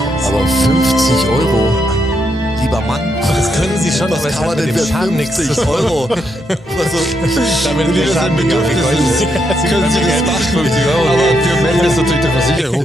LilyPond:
<<
  \new Staff \with { instrumentName = "Violin section" } { \time 3/4 \key a \minor \tempo 4 = 88 a''8 c'''4. b''4 | a''4 f''8 g''8 gis''4 | e''2~ e''8 r8 | e''2 e''4 |
a''2. | a''2 a''4 | }
  \new Staff \with { instrumentName = "Violin section" } { \time 3/4 \key a \minor << { e''4 e''8 d''8 e''4 | e''4 f''4 e''8 d''8 | c''2~ c''8 r8 | c''2 c''4 |
f''2. | e''2 e''4 | } \\ { a'4 a'4 b'8 c''8 | e''4 d''4 b'4 | c''2~ c''8 r8 | bes'2 bes'4 |
a'2. | a'2 a'8 b'8 | } >> }
  \new Staff \with { instrumentName = "Viola section" } { \time 3/4 \key a \minor c'4. a'8 g'4 | a4. f'8 gis4 | a2~ a8 r8 | g'8 e'4 d'8 c'8 e'8 |
d'8 c'8 b8 a8 b8 a8 | a'8 g'4 f'8 e'8 g'8 | }
  \new Staff \with { instrumentName = "Cello section" } { \time 3/4 \key a \minor e4 e4 d8 e8~ | e4 f8 d4. | c2~ c8 r8 | g'8 e'4 d'8 c'8 e'8 |
d'8 c'8 b8 a8 b8 a8 | a'8 g'4 f'8 e'8 g'8 | }
  \new Staff \with { instrumentName = "Double bass section" } { \clef bass \time 3/4 \key a \minor c,2. | cis,4 d,4 e,4 | a,,2~ a,,8 r8 | c,2. |
d,2. | c,2. | }
>>